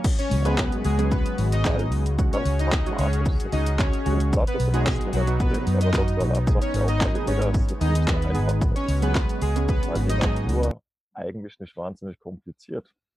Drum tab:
CC |x---------------|----------------|----------------|----------------|
HH |-xox-xox-xox-xox|-xox-xox-xox-xox|-xox-xox-xox-xox|-xox-xox-xox-xox|
SH |xxxxxxxxxxxxxxxx|xxxxxxxxxxxxxxxx|xxxxxxxxxxxxxxxx|xxxxxxxxxxxxxxxx|
CP |----x-------x---|----x-------x---|----x-------x---|----x-------x---|
SD |----o-------o---|----o-------o---|----o-------o---|----o-------o---|
BD |o---o---o---o---|o---o---o---o---|o---o---o---o---|o---o---o---o---|

CC |----------------|
HH |-xox-xox-xox-xox|
SH |xxxxxxxxxxxxxxxx|
CP |----x-------x---|
SD |----o-------o---|
BD |o---o---o---o---|